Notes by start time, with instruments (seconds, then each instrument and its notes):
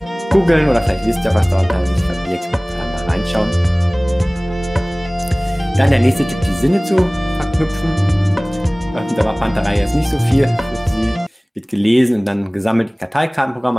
Already playing: ambient pad G3 D4 G4 A#4, harp A#3 D4 F4
0.03 harp F3, violin A#4
0.19 harp D4, shaker
0.31 harp F3, kick, snare, open hi-hat, shaker
0.46 sub bass G1, harp F4, shaker
0.59 harp F3, violin F5
0.74 harp A#3, shaker
0.86 sub bass F1, harp F3, ambient pad F3 F4 A4 C5, kick, open hi-hat, shaker
1.02 harp F4, open hi-hat, shaker
1.14 harp F3, violin G5
1.30 sub bass F2, harp A4, open hi-hat, shaker
1.37 shaker
1.42 harp F3, violin F5, kick, open hi-hat, shaker
1.51 shaker
1.57 harp C4, open hi-hat, shaker
1.63 violin D#5
1.70 sub bass C2, harp F3, violin D5, snare
1.85 harp F4, open hi-hat, shaker
1.97 harp F3, violin D5, kick, open hi-hat, shaker
2.13 sub bass F1, harp A4, open hi-hat, shaker
2.25 harp F3, violin F5
2.41 harp C4, shaker
2.53 harp F3, violin D5, kick, snare, open hi-hat, shaker
2.69 sub bass F1, harp F4, shaker
2.80 harp F3
2.96 harp A4, shaker
3.08 sub bass F1, harp F3, violin D5, kick, open hi-hat, shaker
3.23 harp C4, open hi-hat, shaker
3.36 harp F3
3.52 sub bass F2, harp F4, open hi-hat, shaker
3.64 harp F3, kick, open hi-hat, shaker
3.80 harp A4, open hi-hat, shaker
3.92 sub bass C2, harp F3, violin C5
4.08 harp C4, open hi-hat, shaker
4.20 harp F3, violin A4, kick, open hi-hat, shaker
4.35 sub bass F1, harp F4, open hi-hat, shaker
4.48 harp C4, violin A4
4.63 harp F4, shaker
4.75 harp F3, kick, snare, open hi-hat, shaker
4.91 sub bass F1, harp C4, shaker
5.03 harp F4, violin F5
5.19 harp A4, open hi-hat, shaker
5.31 sub bass G1, harp F3, ambient pad G3 D#4 F4 A#4, kick, open hi-hat, shaker
5.46 harp F4, open hi-hat, shaker
5.58 harp F3, violin G5
5.74 sub bass G2, harp A#3, open hi-hat, shaker
5.86 harp F3, violin F5, kick, open hi-hat, shaker
6.02 harp D#4, open hi-hat, shaker
6.14 sub bass D1, harp F3, violin D5
6.30 harp F4, open hi-hat, shaker
6.42 harp F3, violin D5, kick, open hi-hat, shaker
6.57 sub bass G1, harp A#3, open hi-hat, shaker
6.69 harp F3, violin F5
6.85 harp D#4, shaker
6.97 harp F3, violin D5, kick, snare, open hi-hat, shaker
7.13 sub bass G1, harp F4, shaker
7.25 harp F3
7.41 harp A#3, shaker
7.53 sub bass G1, harp F3, violin D5, ambient pad A5, kick, open hi-hat, shaker
7.69 harp D#4, open hi-hat, shaker
7.81 harp F3
7.97 sub bass G2, harp F4, open hi-hat, shaker
8.09 harp F3, kick, open hi-hat, shaker
8.25 harp A#3, open hi-hat, shaker
8.31 open hi-hat
8.37 sub bass D1, harp F3, violin C5, snare, open hi-hat
8.45 open hi-hat
8.52 harp D#4, open hi-hat, shaker
8.64 harp F3, violin A#4, kick, open hi-hat, shaker
8.80 sub bass G1, harp F4, open hi-hat, shaker
8.92 harp F3, violin A#4
9.08 harp A#3, shaker
9.20 harp F3, kick, snare, open hi-hat, shaker
9.35 sub bass G1, harp D#4, shaker
9.47 harp F3, violin F5
9.63 harp F4, shaker
9.75 sub bass A#1, harp F3, ambient pad A#3 D5, kick, open hi-hat, shaker
9.91 harp A#3, open hi-hat, shaker
10.03 harp F3, violin G5
10.18 sub bass A#2, harp D4, open hi-hat, shaker
10.30 harp F3, violin F5, kick, open hi-hat, shaker
10.46 harp F4, open hi-hat, shaker
10.58 sub bass F1, harp F3, violin D5, snare
10.74 harp A#3, open hi-hat, shaker
10.87 harp F3, violin D5, kick, open hi-hat, shaker
11.02 sub bass A#1, harp D4, open hi-hat, shaker
11.04 open hi-hat
11.11 harp F3, open hi-hat
11.15 violin F5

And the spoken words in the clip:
googeln oder vielleicht wisst ihr, was darunter sich verbirgt und da dann mal reinschauen. Dann der nächste Tipp, die Sinne zu verknüpfen. Ähm, da war Panterei jetzt nicht so viel. Für sie wird gelesen und dann gesammelt im Karteikartenprogramm.